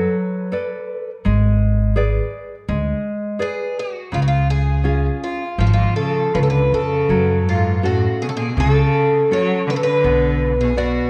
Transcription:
0.00 0.51 F#3 medium
0.00 0.14 A4 medium
0.52 1.10 A4 soft
0.52 1.10 B4 soft
0.52 1.10 D5 soft
1.25 2.19 G#1 medium
1.25 1.94 G#3 medium
1.96 2.54 G#4 medium
1.96 2.54 B4 soft
1.96 2.54 D5 medium
2.68 2.92 D2 medium
2.68 3.39 G#3 medium
3.39 3.98 G#4 medium
3.39 3.79 G#4 medium
3.39 3.98 B4 soft
3.39 3.98 D5 medium
3.79 4.14 F#4 medium
4.12 5.08 C#2 medium
4.12 4.83 C#3 medium
4.12 4.21 F4 medium
4.22 4.27 F#4 medium
4.28 4.50 F4 medium
4.50 5.23 G#4 medium
4.84 5.43 C#4 soft
4.84 5.44 F4 soft
4.84 5.44 G#4 medium
5.24 5.59 F4 medium
5.58 5.83 G#1 medium
5.58 5.66 G#2 medium
5.58 6.32 F3 medium
5.58 5.66 F4 medium
5.67 5.73 A2 medium
5.67 5.73 F#4 medium
5.73 5.95 G#2 medium
5.73 5.96 F4 medium
5.96 6.31 C#3 medium
5.96 6.34 A4 medium
6.34 6.69 C#2 medium
6.34 6.37 F3 medium
6.34 6.94 C#4 soft
6.34 6.95 F4 soft
6.34 6.38 B4 medium
6.41 6.47 C#3 medium
6.41 6.49 A4 medium
6.47 6.70 D3 medium
6.47 6.71 B4 medium
6.72 7.06 F2 medium
6.72 7.43 C#3 medium
6.72 7.50 A4 medium
7.09 8.05 F#2 medium
7.09 7.81 F#3 medium
7.47 7.81 G#2 medium
7.47 7.82 F4 medium
7.83 8.18 A2 medium
7.83 8.42 C#4 medium
7.83 8.42 F#4 soft
7.83 8.22 F#4 medium
7.83 8.43 A4 medium
8.22 8.27 B2 medium
8.22 8.28 G#4 medium
8.28 8.34 C#3 medium
8.28 8.35 A4 medium
8.36 8.56 B2 medium
8.36 8.59 G#4 medium
8.57 8.81 C#2 medium
8.57 9.29 C#3 medium
8.57 9.27 C#3 medium
8.57 9.28 A4 loud
9.31 9.65 F#3 medium
9.31 9.89 C#4 soft
9.31 9.90 F#4 soft
9.31 9.90 A4 medium
9.31 9.70 C#5 medium
9.67 9.73 D3 medium
9.67 9.75 B4 medium
9.73 9.80 C#3 medium
9.73 9.82 A4 medium
9.82 10.55 D3 medium
9.82 10.56 B4 medium
10.04 10.98 B1 medium
10.04 10.75 B3 medium
10.60 10.76 B2 medium
10.60 10.78 G#4 medium
10.76 11.10 B2 medium
10.76 11.10 F#4 soft
10.76 11.10 F#4 medium
10.76 11.10 B4 soft
10.76 11.10 D5 medium

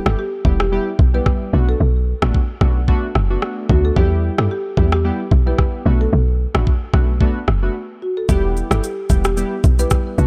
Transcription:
0.06 0.16 G1 medium
0.06 0.22 G3 medium
0.06 0.22 B3 medium
0.06 0.22 E4 medium
0.06 0.22 G4 medium
0.06 0.19 A4 medium
0.06 cross-stick loud
0.19 0.59 G4 medium
0.45 0.79 E1 medium
0.45 0.63 G3 medium
0.45 0.63 B3 medium
0.45 0.63 E4 medium
0.45 0.63 G4 medium
0.45 kick medium
0.60 1.16 G4 loud
0.60 cross-stick loud
0.72 0.90 G3 medium
0.72 0.90 B3 medium
0.72 0.90 E4 medium
0.72 0.90 G4 loud
0.99 1.21 B1 medium
0.99 kick medium
1.14 1.50 G3 medium
1.14 1.50 B3 medium
1.14 1.50 E4 medium
1.14 1.50 G4 medium
1.14 1.70 B4 loud
1.26 kick medium
1.26 cross-stick medium
1.53 1.75 B1 loud
1.53 1.78 A3 medium
1.53 1.78 B3 medium
1.53 1.78 D4 medium
1.53 1.78 F#4 medium
1.69 3.76 A4 loud
1.80 2.14 B1 medium
2.22 2.32 A1 medium
2.22 2.38 A3 medium
2.22 2.38 B3 medium
2.22 2.38 D4 medium
2.22 2.38 F#4 medium
2.22 cross-stick loud
2.34 kick medium
2.61 2.95 B1 medium
2.61 2.79 A3 medium
2.61 2.79 B3 medium
2.61 2.79 D4 medium
2.61 2.79 F#4 medium
2.61 kick medium
2.61 cross-stick medium
2.88 3.06 A3 medium
2.88 3.06 B3 medium
2.88 3.06 D4 medium
2.88 3.06 F#4 loud
2.88 kick medium
3.15 3.37 F#1 medium
3.15 cross-stick medium
3.30 3.66 A3 medium
3.30 3.67 B3 medium
3.30 3.67 D4 medium
3.30 3.67 F#4 medium
3.42 cross-stick medium
3.69 3.91 D2 loud
3.69 3.94 A3 medium
3.69 3.95 B3 medium
3.69 3.95 D4 medium
3.69 3.95 F#4 medium
3.69 3.85 F#4 medium
3.69 kick medium
3.85 3.97 A4 medium
3.96 4.30 E2 loud
3.96 4.35 G3 loud
3.96 4.35 B3 medium
3.96 4.35 E4 medium
3.96 4.35 G4 loud
3.96 4.36 G4 loud
3.96 kick loud
4.38 4.48 G2 medium
4.38 4.54 G3 medium
4.38 4.54 B3 medium
4.38 4.54 E4 medium
4.38 4.54 G4 medium
4.38 4.51 A4 medium
4.38 cross-stick loud
4.51 4.92 G4 loud
4.77 5.11 E2 medium
4.77 4.95 G3 medium
4.77 4.95 B3 medium
4.77 4.96 E4 medium
4.77 4.96 G4 medium
4.77 kick medium
4.92 5.48 G4 medium
4.92 cross-stick loud
5.04 5.22 G3 medium
5.04 5.22 B3 medium
5.04 5.23 E4 medium
5.04 5.23 G4 loud
5.31 5.53 B1 medium
5.31 kick medium
5.46 5.83 G3 medium
5.46 5.83 B3 medium
5.46 5.83 E4 medium
5.46 5.83 G4 medium
5.46 6.02 B4 loud
5.58 kick medium
5.58 cross-stick medium
5.85 6.07 B1 loud
5.85 6.11 A3 medium
5.85 6.11 B3 medium
5.85 6.11 D4 medium
5.85 6.11 F#4 medium
6.01 7.98 A4 loud
6.13 6.46 B1 loud
6.54 6.64 A1 medium
6.54 6.70 A3 medium
6.54 6.70 B3 medium
6.54 6.71 D4 medium
6.54 6.71 F#4 medium
6.54 cross-stick loud
6.67 kick medium
6.93 7.27 B1 medium
6.93 7.12 A3 medium
6.93 7.12 B3 medium
6.93 7.12 D4 medium
6.93 7.12 F#4 medium
6.93 kick medium
6.93 cross-stick medium
7.21 7.39 A3 medium
7.21 7.39 B3 medium
7.21 7.39 D4 medium
7.21 7.39 F#4 loud
7.21 kick medium
7.48 7.70 F#1 medium
7.48 cross-stick medium
7.62 7.75 A3 medium
7.62 7.75 B3 medium
7.62 7.75 D4 medium
7.62 7.75 F#4 medium
8.02 8.16 F#4 medium
8.17 8.30 A4 medium
8.29 8.63 E1 loud
8.29 8.67 G3 medium
8.29 8.67 B3 medium
8.29 8.67 E4 medium
8.29 8.67 G4 loud
8.29 8.72 G4 loud
8.29 kick loud
8.29 shaker medium
8.57 shaker medium
8.71 8.81 G1 loud
8.71 8.87 G3 medium
8.71 8.87 B3 medium
8.71 8.87 E4 medium
8.71 8.87 G4 medium
8.71 8.84 A4 medium
8.71 cross-stick loud
8.71 shaker medium
8.83 9.22 G4 medium
8.83 shaker medium
9.10 9.44 E1 medium
9.10 9.28 G3 medium
9.10 9.28 B3 medium
9.10 9.28 E4 medium
9.10 9.28 G4 medium
9.10 kick medium
9.10 shaker medium
9.24 9.81 G4 medium
9.24 cross-stick medium
9.24 shaker medium
9.37 9.55 G3 medium
9.37 9.55 B3 medium
9.37 9.55 E4 medium
9.37 9.55 G4 loud
9.37 shaker medium
9.64 9.86 B1 medium
9.64 kick medium
9.64 shaker soft
9.79 10.15 G3 medium
9.79 10.15 B3 medium
9.79 10.15 E4 medium
9.79 10.15 G4 medium
9.79 10.26 B4 loud
9.79 shaker medium
9.90 kick medium
9.90 cross-stick medium
9.90 shaker medium
10.18 10.26 B1 loud
10.18 10.26 A3 medium
10.18 10.26 B3 medium
10.18 10.26 D4 medium
10.18 10.26 F#4 medium
10.18 shaker soft

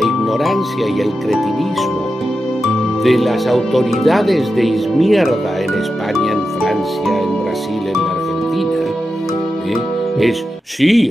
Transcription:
0.02 2.60 C3 medium
0.02 2.63 E3 medium
0.02 2.62 D4 medium
0.02 5.24 C5 medium
0.02 0.22 D6 medium
0.46 1.76 G3 soft
0.46 1.36 C6 medium
0.91 2.20 C4 medium
1.33 2.60 E4 medium
1.33 1.53 A5 medium
1.77 2.61 G3 medium
1.77 2.60 C6 medium
2.21 2.63 C4 medium
2.64 5.23 A2 medium
2.64 5.25 A3 medium
2.64 5.25 G4 medium
2.64 3.99 D6 loud
3.08 4.38 E3 medium
3.52 4.82 G3 medium
3.93 5.24 C4 medium
3.93 5.24 E6 loud
4.40 5.25 E3 medium
4.83 5.26 G3 soft
5.25 7.93 D3 medium
5.25 7.93 F#3 medium
5.25 10.59 E4 medium
5.25 7.93 D5 medium
5.25 5.72 E6 medium
5.68 6.16 F#6 medium
5.73 7.04 A3 medium
6.15 7.51 F#4 soft
6.15 6.36 D6 medium
6.60 7.92 A4 medium
6.60 6.81 A5 medium
7.05 7.93 A3 soft
7.05 7.99 B5 medium
7.52 7.95 F#4 soft
7.95 10.59 E3 medium
7.95 10.59 G3 medium
7.95 10.59 B4 medium
7.95 9.34 D6 medium
8.41 9.76 B3 medium
8.86 10.18 E4 soft
9.29 10.59 G4 medium
9.29 9.74 E6 medium
9.75 10.59 B3 soft
9.75 10.59 E6 medium
10.20 10.59 E4 soft

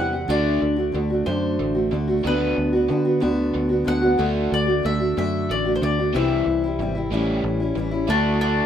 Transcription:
0.00 0.28 E2 medium
0.00 0.26 C3 medium
0.00 0.13 E3 medium
0.00 0.13 G3 medium
0.00 0.14 C4 medium
0.00 0.11 G4 medium
0.00 0.30 F#5 medium
0.13 0.29 G3 soft
0.13 0.29 C4 soft
0.13 0.29 G4 medium
0.28 0.60 D2 medium
0.28 0.77 D3 medium
0.28 0.78 A3 medium
0.28 0.77 D4 medium
0.28 0.75 F#4 medium
0.28 1.26 D5 medium
0.62 0.93 D2 medium
0.62 0.91 D3 medium
0.62 0.91 A3 medium
0.76 0.92 A3 soft
0.76 0.93 D4 soft
0.76 0.93 F#4 medium
0.92 1.26 D2 medium
0.92 1.10 D3 medium
0.92 1.10 A3 medium
0.92 1.11 D4 medium
0.92 1.09 F#4 medium
1.10 1.26 D4 soft
1.10 1.26 F#4 soft
1.14 1.26 A3 soft
1.26 1.58 F#2 medium
1.26 1.75 D3 medium
1.26 1.76 A3 medium
1.26 1.75 D4 medium
1.26 1.73 F#4 medium
1.26 1.87 C5 medium
1.59 1.91 A1 medium
1.59 1.89 D3 medium
1.59 1.89 A3 medium
1.75 1.91 A3 soft
1.75 1.92 D4 soft
1.75 1.91 F#4 soft
1.91 2.24 D2 medium
1.91 2.08 D3 medium
1.91 2.08 A3 medium
1.91 2.08 D4 medium
1.91 2.06 F#4 medium
2.08 2.25 A3 soft
2.08 2.25 D4 soft
2.08 2.24 F#4 medium
2.25 2.56 D2 medium
2.25 2.73 D3 medium
2.25 2.74 B3 medium
2.25 2.74 D4 medium
2.25 2.72 F#4 medium
2.25 3.93 B4 medium
2.56 2.89 D2 medium
2.56 2.86 D3 medium
2.56 2.86 B3 medium
2.73 2.88 B3 soft
2.73 2.89 D4 soft
2.73 2.89 F#4 medium
2.88 3.05 D3 medium
2.88 3.21 D3 medium
2.88 3.06 B3 medium
2.88 3.06 D4 medium
2.88 3.04 F#4 medium
3.05 3.20 B3 soft
3.05 3.20 D4 soft
3.05 3.21 F#4 medium
3.20 3.54 D2 medium
3.20 3.70 D3 medium
3.20 3.70 B3 medium
3.20 3.70 D4 medium
3.20 3.68 F#4 medium
3.54 3.86 D2 medium
3.54 3.83 D3 medium
3.54 3.83 B3 medium
3.69 3.85 B3 soft
3.69 3.86 D4 soft
3.69 3.86 F#4 soft
3.85 4.18 D2 medium
3.85 4.02 D3 medium
3.85 4.02 B3 medium
3.85 4.02 D4 medium
3.85 4.00 F#4 medium
3.85 4.54 F#5 loud
4.01 4.18 B3 soft
4.01 4.18 D4 soft
4.01 4.18 F#4 medium
4.18 4.50 D2 medium
4.18 4.67 D3 medium
4.18 4.68 A3 medium
4.18 4.67 D4 medium
4.18 4.65 F#4 medium
4.51 4.83 D2 medium
4.51 4.81 D3 medium
4.51 4.81 A3 medium
4.51 4.83 D5 medium
4.66 4.84 A3 soft
4.66 4.84 D4 soft
4.66 4.83 F#4 medium
4.83 5.16 D2 medium
4.83 5.00 D3 medium
4.83 5.01 A3 medium
4.83 5.00 D4 medium
4.83 4.98 F#4 medium
4.83 5.17 E5 medium
5.00 5.16 A3 soft
5.00 5.17 D4 soft
5.00 5.16 F#4 medium
5.17 5.48 F#2 medium
5.17 5.65 D3 medium
5.17 5.66 A3 medium
5.17 5.65 D4 medium
5.17 5.64 F#4 medium
5.17 5.51 E5 medium
5.49 5.81 A1 medium
5.49 5.78 D3 medium
5.49 5.79 A3 medium
5.49 5.75 D5 medium
5.65 5.82 A3 soft
5.65 5.82 D4 soft
5.65 5.81 F#4 medium
5.75 5.82 C5 medium
5.82 6.13 D2 medium
5.82 5.98 D3 medium
5.82 5.98 A3 medium
5.82 5.99 D4 medium
5.82 5.97 F#4 medium
5.82 6.15 D5 medium
5.99 6.15 A3 soft
5.99 6.15 D4 medium
5.99 6.14 F#4 medium
6.14 6.46 C2 medium
6.14 6.63 C3 medium
6.14 6.63 E3 medium
6.14 6.63 G3 medium
6.14 6.64 C4 medium
6.14 6.63 E4 medium
6.14 7.41 E5 medium
6.46 6.78 C2 medium
6.46 6.75 C3 medium
6.46 6.75 E3 medium
6.64 6.80 G3 soft
6.64 6.80 C4 soft
6.64 6.79 E4 medium
6.79 7.10 G#1 medium
6.79 7.08 C3 medium
6.79 6.95 E3 medium
6.79 6.96 G3 medium
6.79 6.96 C4 medium
6.79 6.94 E4 medium
6.95 7.12 G3 soft
6.95 7.12 C4 soft
6.95 7.11 E4 medium
7.12 7.43 A1 medium
7.12 7.60 A2 medium
7.12 7.61 E3 medium
7.12 7.61 G3 medium
7.12 7.61 C#4 medium
7.12 7.59 E4 medium
7.44 7.75 A1 medium
7.44 7.73 A2 medium
7.44 7.73 E3 medium
7.60 7.76 G3 soft
7.60 7.76 C#4 soft
7.60 7.76 E4 medium
7.75 8.07 A1 medium
7.75 8.05 A2 medium
7.75 7.92 E3 medium
7.75 7.93 G3 medium
7.75 7.92 C#4 medium
7.75 7.90 E4 medium
7.91 8.08 G3 soft
7.91 8.09 C#4 medium
7.91 8.08 E4 medium
8.08 8.61 D2 medium
8.08 8.66 D3 medium
8.08 8.66 A3 medium
8.08 8.42 D4 medium
8.08 8.39 D4 medium
8.08 8.66 F#4 medium
8.41 8.66 A3 medium
8.41 8.66 D4 medium
8.41 8.66 F#4 medium

